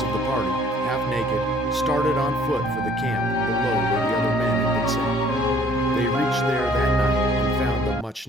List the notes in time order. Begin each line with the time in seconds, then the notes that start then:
Already playing: C2 C3 C4 D#4 C5 G#5
2.64 A#1 A#2 G5
3.08 C#4 G4 A#5
3.96 A#1 A#2 D#5
4.40 C#4 G4 A#5
4.84 C#5
5.28 C2 C3 C4 G#4 C5 G#5
5.71 C4 G#4 G#5
6.15 F5
6.59 C2 C3 D#5
7.02 C4 G#4 G#5
7.89 C#2 C#3 F5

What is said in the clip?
of the party, half naked, started on foot for the camp below where the other men had been sent. They reached there that night and found the much